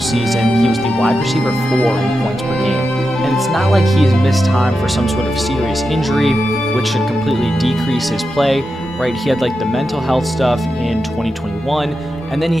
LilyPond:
<<
  \new Staff \with { instrumentName = "Violin" } { \time 6/8 \key aes \major \tempo 4. = 48 g''4 bes''8 c'''4 f''8 | \key d \dorian g''4 a''8 g''8. f''16 e''8 | d''4 f''8 d'''4 a''8 | b''4 c'''8 b''4 a''8 |
e''4. f''4 d'''16 b''16 | }
  \new Staff \with { instrumentName = "Violin" } { \time 6/8 \key aes \major g'4. aes'4. | \key d \dorian c''2. | a'2. | gis'4. a'4.~ |
a'4. gis'4~ gis'16 r16 | }
  \new Staff \with { instrumentName = "Viola" } { \time 6/8 \key aes \major des16 g16 bes16 des'16 bes16 g16 ees16 aes16 c'16 ees'16 c'16 aes16 | \key d \dorian e16 g16 c'16 e'16 c'16 g16 e16 g16 c'16 e'16 c'16 g16 | f16 a16 d'16 f'16 d'16 a16 f16 a16 d'16 f'16 d'16 a16 | e16 gis16 b16 d'16 b16 gis16 e16 f16 a16 c'16 a16 f16 |
c16 e16 a16 c'16 a16 e16 e8 d8 e8 | }
  \new Staff \with { instrumentName = "Cello" } { \clef bass \time 6/8 \key aes \major bes,4. c4. | \key d \dorian c4. g,4. | d,4. a,4. | e,4. f,4. |
e,4. e,4. | }
>>